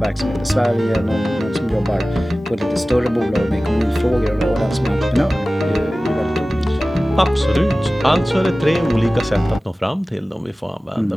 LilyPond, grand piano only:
\new Staff \with { instrumentName = "Grand piano" } { \time 4/4 \key ees \major \tempo 4 = 200 <ees ees'>8 <c c'>4 <ees ees'>4 <g g'>4 <c c'>8 | <c c'>4 <ees ees'>8 <aes aes'>4 <d d'>4 <g g'>8~ | <g g'>8 <d d'>4 <g g'>4 <bes bes'>4 <d d'>8 | <d d'>4 <f f'>8 <g g'>4 <d d'>4 <g g'>8 |
r8 <ees' ees'' ees'''>4 <g g' g''>4 <ees ees' ees''>4 <bes bes' bes''>8 | <ees ees' ees''>4 <ges ges' ges''>4 <a a' a''>8 <d' d'' d'''>4 <aes aes' aes''>8~ | <aes aes' aes''>8 <des' des'' des'''>4 <f f' f''>4 <des des' des''>4 <aes aes' aes''>8 | <des des' des''>4 <f f' f''>4 <g g' g''>8 <cis' cis'' cis'''>4 <g g' g''>8 | }